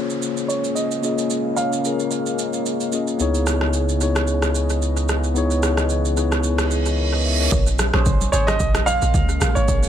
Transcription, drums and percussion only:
0.10 shaker medium
0.22 shaker medium
0.37 shaker medium
0.50 shaker medium
0.64 shaker medium
0.76 shaker medium
0.91 shaker medium
1.03 shaker medium
1.18 shaker medium
1.30 shaker medium
1.57 shaker medium
1.73 shaker medium
1.85 shaker medium
2.00 shaker medium
2.11 shaker medium
2.26 shaker medium
2.39 shaker medium
2.53 shaker medium
2.66 shaker medium
2.80 shaker medium
2.92 shaker medium
3.07 shaker medium
3.20 shaker medium
3.34 shaker medium
3.47 cross-stick medium
3.47 shaker medium
3.61 cross-stick medium
3.73 shaker medium
3.89 shaker medium
4.01 shaker medium
4.16 cross-stick loud
4.16 shaker medium
4.27 shaker medium
4.42 cross-stick medium
4.42 shaker medium
4.55 shaker medium
4.70 shaker medium
4.82 shaker medium
4.97 shaker medium
5.09 cross-stick medium
5.09 shaker medium
5.24 shaker soft
5.36 shaker medium
5.51 shaker medium
5.63 cross-stick medium
5.63 shaker medium
5.77 cross-stick medium
5.77 shaker medium
5.90 shaker medium
6.05 shaker medium
6.17 shaker medium
6.32 cross-stick medium
6.32 shaker medium
6.43 shaker medium
6.58 cross-stick loud
6.58 shaker medium
6.71 shaker medium
6.86 shaker medium
7.52 kick loud
7.52 shaker medium
7.67 shaker medium
7.79 cross-stick medium
7.79 high conga medium
7.79 shaker medium
7.94 cross-stick loud
7.94 high conga medium
8.06 kick loud
8.06 low conga medium
8.06 shaker medium
8.21 high conga medium
8.21 shaker medium
8.33 low conga medium
8.33 shaker loud
8.48 cross-stick loud
8.48 high conga medium
8.48 shaker medium
8.60 kick loud
8.60 shaker medium
8.75 cross-stick loud
8.75 high conga medium
8.75 shaker medium
8.87 high conga medium
8.87 shaker medium
9.02 shaker medium
9.14 kick loud
9.14 low conga medium
9.14 shaker medium
9.29 shaker medium
9.41 cross-stick loud
9.41 high conga medium
9.41 low conga medium
9.41 shaker medium
9.56 shaker medium
9.68 kick loud
9.68 shaker medium
9.83 shaker medium

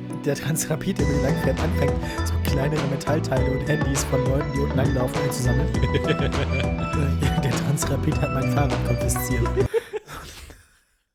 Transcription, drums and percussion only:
0.99 kick loud
0.99 closed hi-hat loud
0.99 crash loud
1.29 closed hi-hat medium
1.44 kick loud
1.58 snare loud
1.58 clap loud
1.58 closed hi-hat loud
1.88 kick loud
1.88 closed hi-hat medium
2.18 closed hi-hat loud
2.47 kick loud
2.47 closed hi-hat medium
2.77 snare loud
2.77 clap loud
2.77 closed hi-hat medium
3.07 closed hi-hat medium
3.37 kick loud
3.37 closed hi-hat loud
3.67 closed hi-hat medium
3.81 kick loud
3.96 snare loud
3.96 clap loud
3.96 closed hi-hat medium
4.26 kick loud
4.26 closed hi-hat medium
4.56 closed hi-hat loud
4.85 kick loud
4.85 closed hi-hat medium
5.15 snare loud
5.15 clap loud
5.15 closed hi-hat medium
5.45 closed hi-hat medium
5.74 kick loud
5.74 closed hi-hat loud
6.04 closed hi-hat medium
6.19 kick loud
6.34 snare medium
6.34 clap loud
6.34 closed hi-hat loud
6.63 kick loud
6.63 closed hi-hat medium
6.93 closed hi-hat medium
7.23 kick loud
7.23 closed hi-hat medium
7.53 snare loud
7.53 clap loud
7.53 closed hi-hat medium
7.82 closed hi-hat medium
8.12 kick loud
8.12 closed hi-hat loud
8.42 closed hi-hat medium
8.57 kick loud
8.71 snare loud
8.71 clap loud
8.71 closed hi-hat loud
9.01 kick loud
9.01 closed hi-hat medium
9.31 closed hi-hat loud
9.46 closed hi-hat medium
9.60 kick loud
9.60 closed hi-hat medium

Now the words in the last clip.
der Transrapid, der über die lang fährt, anfängt, so kleinere Metallteile und Handys von Leuten, die unten langlaufen, einzusammeln. Der Transrapid hat mein Fahrrad konfisziert.